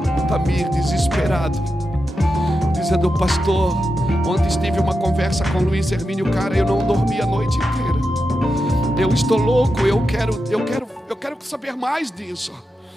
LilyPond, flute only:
\new Staff \with { instrumentName = "Flute" } { \time 4/4 \key bes \major \tempo 4 = 111 g''8. aes''16 g''8 f''8 ees''8 aes''4 r8 | a''8 g''8 f''8 c'''8 bes''2 | f''2 r2 | f''8. g''8. c'''4~ c'''16 c'''8. bes''8~ |
bes''2. r4 | }